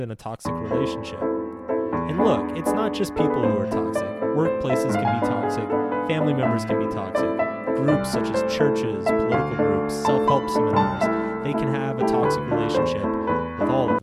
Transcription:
0.45 0.70 E2 soft
0.71 1.16 C4 soft
0.71 1.16 E4 soft
0.71 1.16 A4 soft
1.21 1.64 C4 soft
1.21 1.64 E4 soft
1.21 1.65 A4 soft
1.69 1.90 C4 soft
1.69 1.90 E4 soft
1.69 1.90 A4 soft
1.93 2.15 E2 soft
2.18 2.62 B3 soft
2.18 2.63 D4 soft
2.18 2.63 G#4 soft
2.66 3.14 B3 soft
2.66 3.15 D4 soft
2.66 3.15 G#4 soft
3.16 3.43 B3 soft
3.16 3.43 D4 soft
3.16 3.43 G#4 soft
3.16 3.31 A4 soft
3.30 3.44 B4 soft
3.43 3.71 A2 soft
3.43 3.97 C5 soft
3.71 4.19 C4 soft
3.71 4.19 E4 soft
3.71 4.19 A4 soft
3.95 4.46 D5 soft
4.21 4.67 C4 soft
4.21 4.67 E4 soft
4.21 4.67 A4 soft
4.45 4.71 C5 soft
4.70 4.93 C4 soft
4.70 4.94 E4 soft
4.70 4.94 A4 soft
4.70 4.95 E5 soft
4.89 5.16 G#2 soft
4.95 5.02 F5 medium
5.05 5.44 F5 medium
5.05 5.11 G#5 soft
5.22 5.66 B3 soft
5.22 5.66 D4 soft
5.22 5.66 B4 soft
5.43 5.68 G#4 soft
5.70 6.17 B3 soft
5.70 6.17 D4 soft
5.70 5.94 A4 soft
5.70 5.90 B4 soft
5.92 6.19 B4 soft
6.20 6.44 B3 soft
6.20 6.44 D4 soft
6.20 6.44 B4 soft
6.43 6.69 A2 soft
6.43 7.16 E5 medium
6.69 7.13 C4 soft
6.69 7.13 E4 soft
6.69 7.13 A4 soft
7.15 7.61 C4 soft
7.15 7.61 E4 soft
7.15 7.62 A4 soft
7.15 7.40 D5 soft
7.39 7.88 E5 medium
7.67 7.87 C4 soft
7.67 7.88 E4 soft
7.67 7.88 A4 soft
7.88 8.13 C2 soft
7.88 8.36 D5 medium
8.13 8.56 A3 soft
8.13 8.56 E4 soft
8.13 8.57 A4 soft
8.34 8.59 C5 medium
8.59 9.04 A3 soft
8.59 9.04 E4 soft
8.59 9.04 A4 soft
9.06 9.31 A3 soft
9.06 9.31 E4 soft
9.06 9.31 A4 soft
9.06 9.32 E5 medium
9.32 9.57 D2 soft
9.32 10.05 F5 medium
9.59 10.02 A3 soft
9.59 10.02 D4 soft
9.59 10.02 A4 soft
10.05 10.51 A3 soft
10.05 10.51 D4 soft
10.05 10.51 A4 soft
10.05 10.29 A5 medium
10.28 10.77 B5 medium
10.55 10.76 A3 soft
10.55 10.77 D4 soft
10.55 10.77 A4 soft
10.73 10.99 C2 soft
10.73 11.02 A5 medium
11.01 11.48 A3 soft
11.01 11.49 E4 soft
11.01 12.01 E5 medium
11.54 11.99 A3 soft
11.54 11.99 E4 soft
12.00 12.24 A3 soft
12.00 12.25 E4 soft
12.00 12.14 G4 soft
12.13 12.26 A4 soft
12.22 12.49 D2 soft
12.22 12.76 B4 medium
12.51 12.74 A3 soft
12.51 12.74 D4 soft
12.51 12.75 F4 soft
12.75 13.02 E2 soft
12.75 13.29 C5 soft
13.03 13.28 A3 soft
13.03 13.28 C4 soft
13.03 13.28 E4 soft
13.27 13.58 E2 soft
13.27 13.87 B4 medium
13.60 13.87 G#3 soft
13.60 13.87 D4 soft
13.60 13.87 E4 soft
13.88 13.99 A2 soft
13.88 13.99 B4 medium

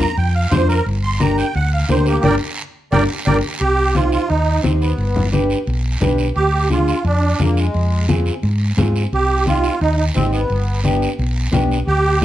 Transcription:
0.00 0.17 A#5 medium
0.00 low conga medium
0.00 short guiro medium
0.17 0.45 F2 loud
0.17 0.34 G5 medium
0.17 high conga soft
0.17 long guiro medium
0.35 0.51 F5 medium
0.51 0.79 F2 loud
0.51 0.76 D4 medium
0.51 0.76 F4 medium
0.51 0.68 C5 medium
0.51 0.76 C5 medium
0.51 high conga medium
0.51 low conga medium
0.51 short guiro medium
0.68 0.85 A#4 loud
0.68 short guiro medium
0.86 1.41 G1 loud
0.86 high conga soft
0.86 long guiro medium
1.03 1.20 C6 medium
1.19 1.44 D4 medium
1.19 1.45 G4 medium
1.19 1.45 A#4 medium
1.19 1.37 A#5 medium
1.19 high conga medium
1.19 short guiro medium
1.38 1.54 G5 medium
1.38 short guiro medium
1.55 1.83 D2 loud
1.55 1.72 F#5 medium
1.55 high conga soft
1.55 long guiro medium
1.73 1.89 F5 medium
1.89 2.17 D2 loud
1.89 2.13 D4 medium
1.89 2.13 G4 medium
1.89 2.14 A#4 medium
1.89 2.06 C5 medium
1.89 high conga medium
1.89 short guiro medium
2.06 2.23 A#3 medium
2.06 2.24 G4 medium
2.06 short guiro medium
2.23 2.36 G1 loud
2.23 2.34 D4 loud
2.23 2.34 G4 medium
2.23 2.34 A#4 medium
2.23 2.35 A#4 loud
2.23 2.35 D5 loud
2.23 2.35 G5 loud
2.23 high conga loud
2.23 long guiro loud
2.92 3.05 G1 loud
2.92 3.04 D4 loud
2.92 3.04 G4 loud
2.92 3.03 A#4 loud
2.92 3.04 A#4 loud
2.92 3.03 D5 loud
2.92 3.03 G5 loud
2.92 high conga loud
2.92 long guiro loud
3.26 3.39 G1 loud
3.26 3.38 D4 medium
3.26 3.38 G4 medium
3.26 3.37 A#4 medium
3.26 3.38 A#4 medium
3.26 3.37 D5 loud
3.26 3.37 G5 medium
3.26 high conga loud
3.26 long guiro loud
3.61 4.16 C2 medium
3.61 3.96 G4 loud
3.61 high conga soft
3.61 long guiro medium
3.94 4.20 D#4 medium
3.94 4.11 F4 medium
3.94 4.20 G4 medium
3.94 4.20 C5 medium
3.94 high conga medium
3.94 short guiro medium
4.12 4.29 F4 loud
4.12 short guiro medium
4.28 4.58 D#2 loud
4.28 4.61 D#4 loud
4.28 high conga soft
4.28 long guiro medium
4.63 4.92 D#2 medium
4.63 4.71 C4 medium
4.63 4.88 D#4 medium
4.63 4.88 G4 medium
4.63 4.88 C5 medium
4.63 high conga medium
4.63 short guiro medium
4.80 5.29 B3 medium
4.80 short guiro medium
4.98 5.53 G1 medium
4.98 high conga soft
4.98 long guiro medium
5.16 low conga medium
5.32 5.57 D4 medium
5.32 5.57 G4 medium
5.32 5.57 B4 medium
5.32 high conga medium
5.32 short guiro medium
5.50 short guiro medium
5.67 5.95 B1 loud
5.67 high conga soft
5.67 long guiro medium
6.01 6.29 B1 medium
6.01 6.25 D4 medium
6.01 6.26 G4 medium
6.01 6.26 B4 medium
6.01 high conga medium
6.01 low conga medium
6.01 short guiro medium
6.18 short guiro medium
6.36 6.91 D2 medium
6.36 6.68 G4 loud
6.36 high conga soft
6.36 long guiro medium
6.70 6.94 D4 medium
6.70 6.94 F4 medium
6.70 7.04 F4 medium
6.70 6.95 G#4 medium
6.70 high conga medium
6.70 short guiro medium
6.88 short guiro medium
7.05 7.32 F2 loud
7.05 7.41 D4 loud
7.05 high conga soft
7.05 long guiro medium
7.39 7.67 F2 medium
7.39 7.59 A#3 medium
7.39 7.64 D4 medium
7.39 7.64 F4 medium
7.39 7.64 G#4 medium
7.39 high conga medium
7.39 short guiro medium
7.57 8.06 G#3 medium
7.57 short guiro medium
7.74 8.30 F2 medium
7.74 high conga soft
7.74 long guiro medium
8.08 8.33 C4 medium
8.08 8.33 F4 medium
8.08 8.33 G#4 medium
8.08 high conga medium
8.08 short guiro medium
8.26 short guiro medium
8.43 8.71 G#2 loud
8.43 high conga soft
8.43 long guiro medium
8.77 9.05 G#2 medium
8.77 9.01 C4 medium
8.77 9.02 F4 medium
8.77 9.02 G#4 medium
8.77 high conga medium
8.77 low conga medium
8.77 short guiro medium
8.96 short guiro medium
9.13 9.67 C2 medium
9.13 9.45 G4 loud
9.13 high conga soft
9.13 long guiro medium
9.45 9.70 C4 medium
9.45 9.70 D#4 medium
9.45 9.79 F4 medium
9.45 9.71 G4 medium
9.45 high conga medium
9.45 short guiro medium
9.64 short guiro medium
9.81 10.09 D#2 loud
9.81 9.95 D#4 medium
9.81 high conga soft
9.81 long guiro medium
9.97 10.05 D#4 medium
10.15 10.43 G#1 medium
10.15 10.39 C4 medium
10.15 10.31 C4 medium
10.15 10.39 D#4 medium
10.15 10.39 G4 medium
10.15 high conga medium
10.15 short guiro medium
10.32 10.80 B3 medium
10.32 short guiro medium
10.50 11.05 G1 medium
10.50 high conga soft
10.50 long guiro medium
10.84 11.08 B3 medium
10.84 11.08 D4 medium
10.84 11.09 G4 medium
10.84 high conga medium
10.84 short guiro medium
11.02 short guiro medium
11.19 11.47 B1 loud
11.19 high conga soft
11.19 long guiro medium
11.52 11.81 B1 medium
11.52 11.76 B3 medium
11.52 11.77 D4 medium
11.52 11.77 G4 medium
11.52 high conga medium
11.52 low conga medium
11.52 short guiro medium
11.71 short guiro medium
11.87 12.25 D2 medium
11.87 12.23 G4 loud
11.87 high conga soft
11.87 long guiro medium
12.21 12.25 G#3 medium
12.21 12.25 D4 medium

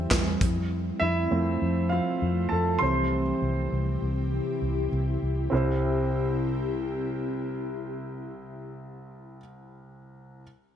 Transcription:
0.00 0.44 E3 soft
0.00 0.39 G3 medium
0.00 0.43 G3 soft
0.00 0.39 C4 medium
0.00 0.43 C4 medium
0.00 0.39 E4 medium
0.00 0.43 G4 medium
0.00 0.36 C5 medium
0.00 0.44 G5 medium
0.11 0.36 E2 medium
0.11 kick medium
0.11 snare medium
0.11 clap medium
0.11 closed hi-hat medium
0.41 0.90 F2 medium
0.41 2.79 F3 medium
0.41 2.79 A3 medium
0.41 5.48 C4 medium
0.41 kick medium
0.41 closed hi-hat medium
1.00 1.26 F2 medium
1.00 1.88 E4 medium
1.00 1.86 E5 medium
1.31 1.56 F2 medium
1.31 2.77 F3 soft
1.31 2.77 A3 soft
1.31 2.78 C4 medium
1.62 1.99 F2 medium
1.89 2.48 F4 medium
1.89 2.52 F5 medium
2.22 2.46 F2 medium
2.49 2.76 F2 medium
2.49 2.80 A4 medium
2.49 2.81 A5 medium
2.79 3.31 C2 medium
2.79 5.49 C3 medium
2.79 3.21 E3 soft
2.79 3.21 G3 soft
2.79 3.22 C4 soft
2.79 5.49 E4 medium
2.79 5.49 G4 medium
2.79 4.88 C5 medium
2.79 4.86 C6 medium
3.42 3.66 C2 medium
3.72 3.97 C2 medium
4.02 4.39 C2 medium
4.62 4.86 C2 medium
4.92 5.17 C2 medium
5.22 5.47 C2 medium
5.50 9.38 C2 medium
5.50 8.68 C3 medium
5.50 9.37 C4 medium
5.50 8.68 C4 medium
5.50 9.38 E4 medium
5.50 8.68 E4 medium
5.50 8.68 G4 medium
5.50 9.39 G4 medium
5.55 9.39 C5 medium

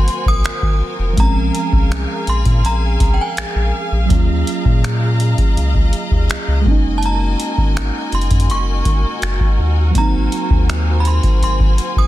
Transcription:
0.00 1.11 D#3 medium
0.00 1.13 F#3 medium
0.00 1.14 A#3 medium
0.00 1.16 C4 medium
0.00 1.15 F#4 medium
0.00 4.06 A#4 medium
0.00 1.15 C5 medium
0.00 1.15 G#5 medium
0.00 0.29 C6 medium
0.08 closed hi-hat medium
0.26 0.43 A#1 medium
0.26 0.78 D#6 medium
0.26 kick medium
0.44 0.52 G#1 soft
0.44 finger snap loud
0.44 closed hi-hat soft
0.63 0.79 G#1 medium
0.63 kick medium
0.99 1.16 F1 medium
1.13 4.04 F3 medium
1.13 4.05 G#3 medium
1.17 1.51 A#1 loud
1.17 4.07 C4 medium
1.17 6.62 G#4 medium
1.17 6.62 F5 medium
1.17 4.07 G#5 medium
1.17 2.32 A#5 medium
1.17 kick loud
1.17 closed hi-hat medium
1.22 4.09 C#4 medium
1.55 closed hi-hat medium
1.73 2.06 C2 medium
1.73 kick medium
1.92 finger snap loud
1.92 closed hi-hat medium
2.27 2.44 A#1 medium
2.27 2.66 C6 loud
2.27 closed hi-hat medium
2.45 2.62 A#2 medium
2.45 kick medium
2.45 closed hi-hat soft
2.64 2.97 A#1 loud
2.64 3.14 A#5 medium
2.64 closed hi-hat medium
3.00 3.17 C2 loud
3.00 kick medium
3.00 closed hi-hat medium
3.14 3.20 G5 medium
3.21 3.71 G#5 medium
3.37 3.45 A#1 soft
3.37 finger snap loud
3.37 closed hi-hat medium
3.56 3.72 A#1 medium
3.92 4.09 A#1 medium
4.06 6.60 F#3 medium
4.06 6.62 A#3 medium
4.10 4.43 D#2 loud
4.10 6.63 C#4 medium
4.10 9.92 D#5 medium
4.10 6.64 A#5 medium
4.10 kick loud
4.10 closed hi-hat medium
4.15 6.65 F4 medium
4.47 closed hi-hat medium
4.65 5.34 A#2 medium
4.65 kick medium
4.84 finger snap loud
4.84 closed hi-hat medium
5.20 closed hi-hat medium
5.38 kick medium
5.38 closed hi-hat soft
5.56 5.90 C#2 medium
5.56 closed hi-hat medium
5.75 kick medium
5.93 closed hi-hat medium
6.11 6.28 D#2 medium
6.11 kick medium
6.30 6.37 C#2 soft
6.30 finger snap loud
6.30 closed hi-hat medium
6.48 6.68 C#2 loud
6.61 9.53 G#3 medium
6.61 9.54 A#3 medium
6.66 7.35 F#1 medium
6.66 9.56 C#4 medium
6.66 12.07 F#4 medium
6.66 12.07 A#4 medium
6.66 9.92 G#5 medium
6.66 kick loud
6.71 9.57 D#4 medium
6.98 7.04 A5 medium
7.03 8.10 A#5 medium
7.03 closed hi-hat medium
7.40 closed hi-hat medium
7.58 7.91 G#1 medium
7.58 kick medium
7.77 finger snap loud
7.77 closed hi-hat medium
8.12 8.29 F#1 medium
8.12 8.51 C6 medium
8.12 closed hi-hat soft
8.21 closed hi-hat soft
8.31 8.47 F#2 loud
8.31 kick medium
8.31 closed hi-hat medium
8.40 closed hi-hat medium
8.49 8.82 F#1 medium
8.49 9.56 C#6 medium
8.49 closed hi-hat medium
8.85 9.02 G#1 loud
8.85 kick medium
8.85 closed hi-hat medium
9.22 9.39 F#1 medium
9.22 finger snap loud
9.22 closed hi-hat medium
9.40 kick medium
9.59 9.92 D#2 medium
9.90 12.07 F#3 medium
9.90 12.07 A#3 medium
9.95 10.29 G#1 loud
9.95 12.07 C4 medium
9.95 12.07 C5 medium
9.95 12.07 G#5 medium
9.95 11.03 A#5 medium
9.95 kick loud
9.95 closed hi-hat medium
10.00 12.07 D#4 medium
10.32 closed hi-hat medium
10.50 11.20 D#2 medium
10.50 kick medium
10.69 finger snap loud
10.69 closed hi-hat medium
11.00 11.06 B5 medium
11.05 11.43 C6 medium
11.05 closed hi-hat medium
11.23 kick medium
11.23 closed hi-hat soft
11.42 11.75 G#1 loud
11.42 11.99 C6 medium
11.42 closed hi-hat medium
11.60 kick medium
11.78 closed hi-hat medium
11.96 12.07 A#1 medium
11.96 12.07 D#6 medium
11.96 kick medium

